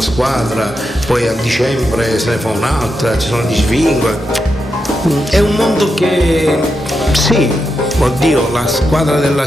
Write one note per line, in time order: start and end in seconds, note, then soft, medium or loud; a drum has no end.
0.07 0.45 A#1 loud
0.07 0.75 A#2 medium
0.07 kick loud
0.07 closed hi-hat medium
0.34 0.43 G#3 medium
0.34 0.61 G#3 medium
0.34 0.95 C4 medium
0.34 0.43 C#4 medium
0.34 0.95 C#4 medium
0.34 0.44 D#4 medium
0.34 0.61 D#4 medium
0.34 0.98 G4 medium
0.34 0.44 C5 medium
0.34 closed hi-hat medium
0.51 0.88 C2 medium
0.51 cross-stick medium
0.51 closed hi-hat medium
0.78 0.87 G#3 medium
0.78 0.87 C#4 medium
0.78 0.88 D#4 medium
0.78 0.88 C5 medium
0.78 closed hi-hat medium
0.95 1.32 C#2 medium
0.95 1.79 C4 medium
0.95 1.79 C#4 medium
0.95 1.39 G#4 medium
0.95 kick loud
0.95 closed hi-hat medium
1.22 1.31 G#3 medium
1.22 1.31 C#4 medium
1.22 1.31 D#4 medium
1.22 1.31 C#5 medium
1.22 closed hi-hat medium
1.39 1.76 D#2 medium
1.39 1.80 D#4 medium
1.39 1.80 G#4 medium
1.39 1.85 C5 medium
1.39 cross-stick loud
1.39 closed hi-hat medium
1.66 1.75 G#3 medium
1.66 1.75 C#4 medium
1.66 1.75 D#4 soft
1.66 1.75 C5 medium
1.66 cross-stick soft
1.66 closed hi-hat soft
1.82 2.20 D#2 loud
1.82 2.50 D#3 medium
1.82 2.66 F3 medium
1.82 2.66 G#3 soft
1.82 2.10 C#4 medium
1.82 2.11 G#4 loud
1.82 kick loud
1.82 closed hi-hat medium
2.10 2.19 G#3 medium
2.10 2.19 C#4 medium
2.10 2.67 C#4 medium
2.10 2.19 D#4 medium
2.10 2.51 A#4 medium
2.10 2.19 A#4 medium
2.10 closed hi-hat medium
2.26 2.64 F2 medium
2.26 cross-stick medium
2.26 closed hi-hat medium
2.53 2.63 G#3 medium
2.53 2.63 C#4 medium
2.53 2.63 D#4 medium
2.53 2.71 G#4 medium
2.53 2.63 A#4 medium
2.53 closed hi-hat medium
2.70 3.08 D#2 medium
2.70 3.54 C#3 soft
2.70 3.37 D#3 medium
2.70 3.55 F3 soft
2.70 3.55 G3 soft
2.70 3.55 A#3 soft
2.70 3.55 C4 medium
2.70 3.55 C#4 soft
2.70 3.38 G4 medium
2.70 kick loud
2.70 cross-stick soft
2.70 closed hi-hat medium
2.97 3.06 G3 medium
2.97 3.06 C#4 medium
2.97 3.07 F4 medium
2.97 3.07 C5 medium
2.97 closed hi-hat medium
3.14 3.38 C#2 medium
3.14 kick medium
3.14 cross-stick loud
3.14 closed hi-hat medium
3.41 3.55 F2 medium
3.41 3.50 G3 medium
3.41 3.50 C#4 medium
3.41 3.50 F4 medium
3.41 3.51 D#5 medium
3.41 closed hi-hat medium
3.58 3.95 G#1 loud
3.58 4.25 G#2 medium
3.58 5.31 G#3 medium
3.58 5.31 A#3 medium
3.58 7.04 C4 medium
3.58 7.04 D#4 medium
3.58 5.31 G4 medium
3.58 kick loud
3.58 crash loud
3.58 tambourine medium
3.84 3.94 C4 medium
3.84 3.94 G4 medium
3.84 3.94 G#4 medium
3.84 3.94 A#4 medium
3.84 3.94 D#5 medium
3.84 ride bell medium
3.84 tambourine medium
4.02 4.39 A#1 medium
4.02 snare loud
4.02 clap loud
4.02 ride bell medium
4.02 tambourine loud
4.29 4.38 C4 medium
4.29 4.38 G4 medium
4.29 4.38 G#4 medium
4.29 4.38 A#4 medium
4.29 4.38 D#5 loud
4.29 ride bell medium
4.29 tambourine medium
4.45 4.83 C2 medium
4.45 kick loud
4.45 snare soft
4.45 ride bell medium
4.45 tambourine medium
4.73 4.89 G#5 medium
4.73 4.88 C6 medium
4.73 ride bell medium
4.73 tambourine medium
4.89 5.26 D2 medium
4.89 5.15 G5 medium
4.89 5.15 A#5 medium
4.89 snare loud
4.89 clap loud
4.89 ride bell medium
4.89 tambourine loud
5.15 5.58 D#5 medium
5.15 5.58 G5 medium
5.15 ride bell medium
5.15 tambourine medium
5.32 5.70 D#2 loud
5.32 6.00 D#3 medium
5.32 7.06 G3 medium
5.32 7.06 C#4 medium
5.32 7.06 F4 medium
5.32 kick loud
5.32 ride bell medium
5.32 tambourine medium
5.59 5.69 C#4 loud
5.59 5.69 F4 medium
5.59 5.69 G4 medium
5.59 5.69 C5 medium
5.59 5.69 D#5 loud
5.59 ride bell medium
5.59 tambourine medium
5.76 6.14 G2 medium
5.76 snare loud
5.76 clap loud
5.76 ride bell medium
5.76 tambourine loud
6.03 6.12 C#4 loud
6.03 6.19 C#4 medium
6.03 6.12 F4 medium
6.03 6.19 F4 medium
6.03 6.12 G4 medium
6.03 6.12 C5 medium
6.03 6.12 D#5 medium
6.03 ride bell medium
6.03 tambourine medium
6.19 6.57 F2 medium
6.19 6.46 G4 medium
6.19 6.46 A#4 medium
6.19 kick loud
6.19 snare soft
6.19 ride bell medium
6.19 tambourine medium
6.47 6.51 C#4 loud
6.47 7.05 D#4 medium
6.47 6.51 F4 medium
6.47 6.52 G4 medium
6.47 7.04 G4 medium
6.47 6.52 C5 medium
6.47 6.52 D#5 loud
6.47 ride bell soft
6.47 tambourine medium
6.55 6.64 C#4 medium
6.55 6.65 F4 medium
6.55 6.65 D#5 medium
6.63 7.01 C#2 medium
6.63 snare loud
6.63 clap loud
6.63 ride bell medium
6.63 tambourine loud
6.90 6.95 C#4 medium
6.90 6.95 F4 medium
6.90 6.95 G4 medium
6.90 6.95 C5 medium
6.90 6.95 F5 medium
6.90 ride bell medium
6.90 tambourine medium
6.99 7.07 C#4 medium
6.99 7.07 F4 medium
6.99 7.07 G4 medium
6.99 7.08 C5 medium
6.99 7.08 D#5 medium
7.07 7.44 D2 loud
7.07 8.80 D3 medium
7.07 7.74 D3 medium
7.07 8.80 G#3 medium
7.07 8.80 A#3 medium
7.07 9.39 C4 medium
7.07 8.80 G4 medium
7.07 kick loud
7.07 ride bell medium
7.07 tambourine medium
7.33 7.43 C4 loud
7.33 7.43 G4 medium
7.33 7.43 G#4 medium
7.33 7.43 A#4 medium
7.33 7.43 D5 loud
7.33 ride bell medium
7.33 tambourine medium
7.51 7.88 C2 medium
7.51 snare loud
7.51 clap loud
7.51 ride bell medium
7.51 tambourine loud
7.78 7.87 C4 medium
7.78 7.87 G4 medium
7.78 7.87 G#4 medium
7.78 7.87 A#4 medium
7.78 7.87 C5 loud
7.78 ride bell medium
7.78 tambourine medium
7.94 8.31 A#1 loud
7.94 8.20 G4 medium
7.94 kick loud
7.94 snare soft
7.94 ride bell medium
7.94 tambourine medium
8.21 8.25 C4 medium
8.21 8.37 F4 medium
8.21 8.25 G4 medium
8.21 8.37 G#4 loud
8.21 8.26 G#4 medium
8.21 8.26 A#4 medium
8.21 8.26 F5 loud
8.21 ride bell medium
8.21 tambourine medium
8.29 8.39 C4 medium
8.29 8.39 G4 medium
8.29 8.39 G#4 medium
8.29 8.39 A#4 medium
8.29 8.39 D5 medium
8.37 8.75 F1 loud
8.37 8.80 G4 medium
8.37 8.79 A#4 medium
8.37 snare loud
8.37 clap loud
8.37 ride bell medium
8.37 tambourine loud
8.64 8.69 C4 medium
8.64 8.69 G4 medium
8.64 8.69 G#4 medium
8.64 8.69 A#4 medium
8.64 8.69 D5 medium
8.64 snare soft
8.64 ride bell medium
8.64 tambourine medium
8.73 8.81 C4 medium
8.73 8.82 G4 medium
8.73 8.82 G#4 medium
8.73 8.82 A#4 medium
8.73 8.82 C5 loud
8.81 9.18 D#2 loud
8.81 9.39 D#3 medium
8.81 9.39 G3 medium
8.81 9.39 C#4 medium
8.81 9.39 D#4 medium
8.81 9.39 F4 medium
8.81 kick loud
8.81 ride bell medium
8.81 tambourine medium
9.07 9.17 C#4 medium
9.07 9.17 F4 medium
9.07 9.17 G4 medium
9.07 9.17 C5 medium
9.07 9.17 D#5 medium
9.07 ride bell medium
9.07 tambourine medium
9.25 9.39 F2 medium
9.25 snare loud
9.25 clap loud
9.25 ride bell medium
9.25 tambourine loud